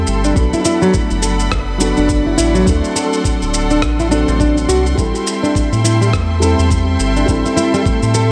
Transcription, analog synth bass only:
0, 0, Header, 1, 2, 480
1, 0, Start_track
1, 0, Tempo, 576923
1, 301, Time_signature, 4, 2, 24, 8
1, 6914, End_track
2, 0, Start_track
2, 0, Title_t, "Analog synth bass"
2, 0, Program_c, 0, 38
2, 62, Note_on_c, 0, 31, 93
2, 271, Note_off_c, 0, 31, 0
2, 301, Note_on_c, 0, 35, 96
2, 420, Note_off_c, 0, 35, 0
2, 921, Note_on_c, 0, 30, 90
2, 1236, Note_off_c, 0, 30, 0
2, 1261, Note_on_c, 0, 30, 79
2, 1607, Note_off_c, 0, 30, 0
2, 1645, Note_on_c, 0, 30, 83
2, 1958, Note_off_c, 0, 30, 0
2, 1985, Note_on_c, 0, 33, 94
2, 2193, Note_off_c, 0, 33, 0
2, 2221, Note_on_c, 0, 38, 98
2, 2341, Note_off_c, 0, 38, 0
2, 2845, Note_on_c, 0, 26, 93
2, 3181, Note_on_c, 0, 33, 88
2, 3194, Note_off_c, 0, 26, 0
2, 3528, Note_off_c, 0, 33, 0
2, 3560, Note_on_c, 0, 33, 76
2, 3875, Note_off_c, 0, 33, 0
2, 3898, Note_on_c, 0, 36, 91
2, 4109, Note_off_c, 0, 36, 0
2, 4139, Note_on_c, 0, 33, 95
2, 4260, Note_off_c, 0, 33, 0
2, 4760, Note_on_c, 0, 45, 94
2, 5100, Note_on_c, 0, 40, 84
2, 5112, Note_off_c, 0, 45, 0
2, 5447, Note_off_c, 0, 40, 0
2, 5481, Note_on_c, 0, 40, 79
2, 5796, Note_off_c, 0, 40, 0
2, 5819, Note_on_c, 0, 31, 98
2, 6029, Note_off_c, 0, 31, 0
2, 6057, Note_on_c, 0, 33, 99
2, 6179, Note_off_c, 0, 33, 0
2, 6675, Note_on_c, 0, 45, 92
2, 6914, Note_off_c, 0, 45, 0
2, 6914, End_track
0, 0, End_of_file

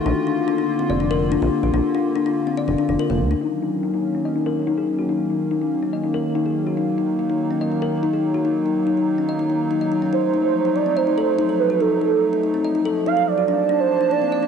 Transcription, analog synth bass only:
0, 0, Header, 1, 2, 480
1, 0, Start_track
1, 0, Tempo, 419580
1, 65, Time_signature, 4, 2, 24, 8
1, 16563, End_track
2, 0, Start_track
2, 0, Title_t, "Analog synth bass"
2, 0, Program_c, 0, 38
2, 65, Note_on_c, 0, 34, 103
2, 147, Note_off_c, 0, 34, 0
2, 1025, Note_on_c, 0, 29, 81
2, 1565, Note_off_c, 0, 29, 0
2, 1625, Note_on_c, 0, 34, 102
2, 1707, Note_off_c, 0, 34, 0
2, 1865, Note_on_c, 0, 34, 81
2, 1947, Note_off_c, 0, 34, 0
2, 1985, Note_on_c, 0, 34, 102
2, 2067, Note_off_c, 0, 34, 0
2, 3065, Note_on_c, 0, 29, 84
2, 3147, Note_off_c, 0, 29, 0
2, 3305, Note_on_c, 0, 29, 92
2, 3387, Note_off_c, 0, 29, 0
2, 3545, Note_on_c, 0, 29, 95
2, 3665, Note_on_c, 0, 38, 93
2, 3682, Note_off_c, 0, 29, 0
2, 3830, Note_off_c, 0, 38, 0
2, 16563, End_track
0, 0, End_of_file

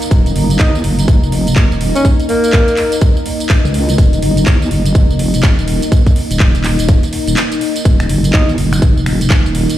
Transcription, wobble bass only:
0, 0, Header, 1, 2, 480
1, 0, Start_track
1, 0, Key_signature, -6, "minor"
1, 0, Tempo, 483871
1, 111, Time_signature, 4, 2, 24, 8
1, 9697, End_track
2, 0, Start_track
2, 0, Title_t, "Wobble bass"
2, 0, Program_c, 0, 39
2, 111, Note_on_c, 0, 27, 101
2, 336, Note_off_c, 0, 27, 0
2, 350, Note_on_c, 0, 30, 95
2, 576, Note_off_c, 0, 30, 0
2, 590, Note_on_c, 0, 39, 94
2, 816, Note_off_c, 0, 39, 0
2, 831, Note_on_c, 0, 30, 98
2, 1194, Note_off_c, 0, 30, 0
2, 1218, Note_on_c, 0, 29, 101
2, 1674, Note_off_c, 0, 29, 0
2, 1698, Note_on_c, 0, 27, 97
2, 1914, Note_off_c, 0, 27, 0
2, 3617, Note_on_c, 0, 37, 94
2, 3936, Note_off_c, 0, 37, 0
2, 3950, Note_on_c, 0, 27, 101
2, 4176, Note_off_c, 0, 27, 0
2, 4190, Note_on_c, 0, 30, 99
2, 4415, Note_off_c, 0, 30, 0
2, 4430, Note_on_c, 0, 39, 95
2, 4655, Note_off_c, 0, 39, 0
2, 4670, Note_on_c, 0, 30, 100
2, 5034, Note_off_c, 0, 30, 0
2, 5057, Note_on_c, 0, 29, 102
2, 5514, Note_off_c, 0, 29, 0
2, 5536, Note_on_c, 0, 27, 98
2, 5753, Note_off_c, 0, 27, 0
2, 6257, Note_on_c, 0, 27, 97
2, 6714, Note_off_c, 0, 27, 0
2, 6736, Note_on_c, 0, 27, 94
2, 6953, Note_off_c, 0, 27, 0
2, 7217, Note_on_c, 0, 27, 92
2, 7296, Note_off_c, 0, 27, 0
2, 7790, Note_on_c, 0, 27, 100
2, 8016, Note_off_c, 0, 27, 0
2, 8030, Note_on_c, 0, 30, 93
2, 8255, Note_off_c, 0, 30, 0
2, 8271, Note_on_c, 0, 39, 97
2, 8496, Note_off_c, 0, 39, 0
2, 8509, Note_on_c, 0, 30, 99
2, 8873, Note_off_c, 0, 30, 0
2, 8896, Note_on_c, 0, 29, 94
2, 9353, Note_off_c, 0, 29, 0
2, 9377, Note_on_c, 0, 27, 97
2, 9594, Note_off_c, 0, 27, 0
2, 9697, End_track
0, 0, End_of_file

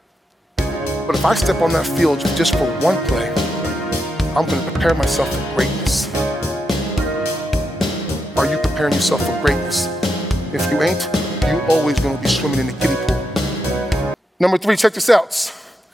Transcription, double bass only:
0, 0, Header, 1, 2, 480
1, 0, Start_track
1, 0, Tempo, 555556
1, 506, Time_signature, 4, 2, 24, 8
1, 12217, End_track
2, 0, Start_track
2, 0, Title_t, "Double bass"
2, 0, Program_c, 0, 43
2, 507, Note_on_c, 0, 37, 86
2, 576, Note_off_c, 0, 37, 0
2, 747, Note_on_c, 0, 37, 72
2, 816, Note_off_c, 0, 37, 0
2, 986, Note_on_c, 0, 37, 86
2, 1055, Note_off_c, 0, 37, 0
2, 1227, Note_on_c, 0, 37, 83
2, 1296, Note_off_c, 0, 37, 0
2, 1464, Note_on_c, 0, 37, 87
2, 1533, Note_off_c, 0, 37, 0
2, 1705, Note_on_c, 0, 39, 74
2, 1774, Note_off_c, 0, 39, 0
2, 1945, Note_on_c, 0, 37, 82
2, 2014, Note_off_c, 0, 37, 0
2, 2187, Note_on_c, 0, 39, 80
2, 2256, Note_off_c, 0, 39, 0
2, 2667, Note_on_c, 0, 39, 85
2, 2736, Note_off_c, 0, 39, 0
2, 2906, Note_on_c, 0, 39, 94
2, 2975, Note_off_c, 0, 39, 0
2, 3146, Note_on_c, 0, 39, 85
2, 3215, Note_off_c, 0, 39, 0
2, 3387, Note_on_c, 0, 39, 90
2, 3456, Note_off_c, 0, 39, 0
2, 3626, Note_on_c, 0, 39, 81
2, 3695, Note_off_c, 0, 39, 0
2, 3868, Note_on_c, 0, 41, 88
2, 3937, Note_off_c, 0, 41, 0
2, 4109, Note_on_c, 0, 36, 82
2, 4178, Note_off_c, 0, 36, 0
2, 4347, Note_on_c, 0, 37, 96
2, 4417, Note_off_c, 0, 37, 0
2, 4589, Note_on_c, 0, 37, 82
2, 4658, Note_off_c, 0, 37, 0
2, 4828, Note_on_c, 0, 37, 89
2, 4897, Note_off_c, 0, 37, 0
2, 5069, Note_on_c, 0, 37, 90
2, 5138, Note_off_c, 0, 37, 0
2, 5308, Note_on_c, 0, 37, 85
2, 5377, Note_off_c, 0, 37, 0
2, 5548, Note_on_c, 0, 39, 79
2, 5617, Note_off_c, 0, 39, 0
2, 5787, Note_on_c, 0, 37, 84
2, 5856, Note_off_c, 0, 37, 0
2, 6027, Note_on_c, 0, 39, 88
2, 6096, Note_off_c, 0, 39, 0
2, 6508, Note_on_c, 0, 39, 81
2, 6577, Note_off_c, 0, 39, 0
2, 6746, Note_on_c, 0, 39, 86
2, 6815, Note_off_c, 0, 39, 0
2, 6987, Note_on_c, 0, 39, 84
2, 7056, Note_off_c, 0, 39, 0
2, 7227, Note_on_c, 0, 39, 91
2, 7296, Note_off_c, 0, 39, 0
2, 7467, Note_on_c, 0, 39, 80
2, 7536, Note_off_c, 0, 39, 0
2, 7708, Note_on_c, 0, 41, 88
2, 7777, Note_off_c, 0, 41, 0
2, 7947, Note_on_c, 0, 40, 86
2, 8016, Note_off_c, 0, 40, 0
2, 8187, Note_on_c, 0, 41, 107
2, 8256, Note_off_c, 0, 41, 0
2, 8428, Note_on_c, 0, 41, 85
2, 8497, Note_off_c, 0, 41, 0
2, 8666, Note_on_c, 0, 41, 90
2, 8735, Note_off_c, 0, 41, 0
2, 8908, Note_on_c, 0, 41, 84
2, 8977, Note_off_c, 0, 41, 0
2, 9146, Note_on_c, 0, 41, 95
2, 9215, Note_off_c, 0, 41, 0
2, 9385, Note_on_c, 0, 41, 80
2, 9454, Note_off_c, 0, 41, 0
2, 9626, Note_on_c, 0, 39, 86
2, 9695, Note_off_c, 0, 39, 0
2, 9867, Note_on_c, 0, 35, 83
2, 9936, Note_off_c, 0, 35, 0
2, 10346, Note_on_c, 0, 35, 81
2, 10416, Note_off_c, 0, 35, 0
2, 10587, Note_on_c, 0, 35, 98
2, 10656, Note_off_c, 0, 35, 0
2, 10826, Note_on_c, 0, 35, 85
2, 10895, Note_off_c, 0, 35, 0
2, 11067, Note_on_c, 0, 35, 92
2, 11136, Note_off_c, 0, 35, 0
2, 11306, Note_on_c, 0, 35, 79
2, 11375, Note_off_c, 0, 35, 0
2, 11547, Note_on_c, 0, 37, 84
2, 11616, Note_off_c, 0, 37, 0
2, 11788, Note_on_c, 0, 36, 93
2, 11857, Note_off_c, 0, 36, 0
2, 12027, Note_on_c, 0, 37, 94
2, 12096, Note_off_c, 0, 37, 0
2, 12217, End_track
0, 0, End_of_file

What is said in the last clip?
But if I step on that field just for one play, I'm going to prepare myself for greatness. Are you preparing yourself for greatness? If you ain't, you always going to be swimming in the kiddie pool. Number three, check this out.